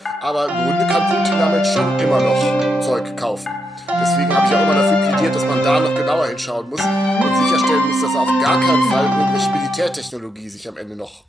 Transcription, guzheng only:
X:1
M:4/4
L:1/16
Q:1/4=71
K:none
V:1 name="Guzheng"
[G,DG_Bd]4 z4 C, G, C D G4- | G4 z12 | G,8 C,8 |]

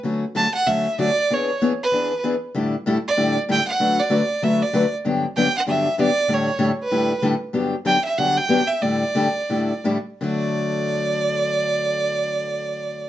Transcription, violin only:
X:1
M:4/4
L:1/8
Q:"Swing" 1/4=192
K:D
V:1 name="Violin"
z2 a f e2 d2 | c2 z B3 z2 | z3 d2 z g f- | f d3 e d2 z |
z2 g f e2 d2 | c2 z B3 z2 | z2 g e f g2 e | d6 z2 |
d8- | d8 |]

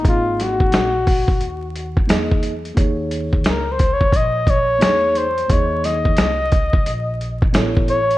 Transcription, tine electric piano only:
X:1
M:4/4
L:1/16
Q:"Swing 16ths" 1/4=88
K:Ebdor
V:1 name="Tine electric piano"
[B,EAe]4- [B,EAe] z6 z [B,EAe]2 z2 | [B,EAd]4- [B,EAd] z6 z [B,EAd]2 z2 | [B,EAe]4- [B,EAe] z6 z [=B,=E=A^c]2 z2 |]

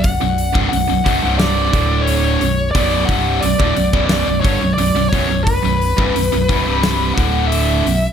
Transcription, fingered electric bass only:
X:1
M:4/4
L:1/16
Q:1/4=88
K:Bm
V:1 name="Fingered electric bass" clef=bass
B,,,, B,,,,2 =C,,, B,,,, B,,,, B,,,, C,,,3 D,,,4 B,,,,2 | B,,,,2 =C,,,2 B,,,, D,,, B,,,, B,,,,2 B,,,, G,,, B,,,, B,,,, B,,,, B,,,, B,,,,- | B,,,, B,,,,2 =C,,, B,,,, B,,,, B,,,, C,,,3 D,,,4 B,,,,2 |]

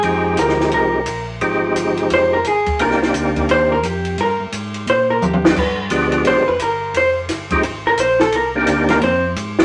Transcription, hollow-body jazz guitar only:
X:1
M:4/4
L:1/8
Q:"Swing" 1/4=174
K:Cm
V:1 name="Hollow-body jazz guitar"
A2 B2 B3 z | z4 c B A2 | B z3 c B G2 | B z3 c B G2 |
=B z3 c B _B2 | c z4 B c =A | B z2 [B,B] [Cc] z3 |]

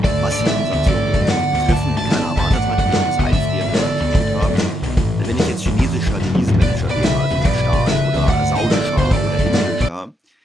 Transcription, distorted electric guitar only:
X:1
M:4/4
L:1/8
Q:"Swing" 1/4=146
K:Dlyd
V:1 name="Distorted electric guitar" clef=bass
[D,A,] [D,A,] [D,B,] [D,B,] [D,A,] [D,A,] [D,B,] [D,B,] | [D,A,] [D,A,] [D,B,] [D,B,] [D,A,] [D,A,] [D,B,] [D,B,] | [D,A,] [D,A,] [D,B,] [D,B,] [D,A,] [D,A,] [D,B,] [D,B,] | [A,,E,] [A,,E,] [A,,F,] [A,,F,] [A,,E,] [A,,E,] [A,,F,] [A,,F,] |
[E,,B,,] [E,,B,,] [E,,C,] [E,,C,] [E,,B,,] [E,,B,,] [E,,C,] [E,,C,] | [D,A,] [D,A,] [D,B,] [D,B,] [D,A,] [D,A,] [D,B,] [D,B,] |]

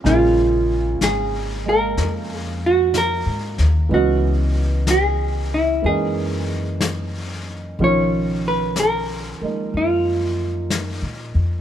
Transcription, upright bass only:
X:1
M:4/4
L:1/8
Q:"Swing" 1/4=62
K:A#phr
V:1 name="Upright bass" clef=bass
A,,,2 G,,,2 E,,2- (3E,, G,, D,, | C,,4 F,,4 | B,,,3 z F,,2- (3F,, A,, E,, |]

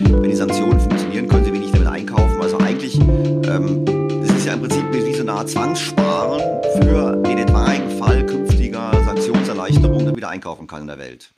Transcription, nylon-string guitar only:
X:1
M:4/4
L:1/16
Q:"Swing 16ths" 1/4=71
K:Gmix
V:1 name="Nylon-string guitar"
z2 F4 G2 z2 A z4 z | z2 G4 A2 z2 F z4 z | z2 F4 G2 z2 A z4 z |]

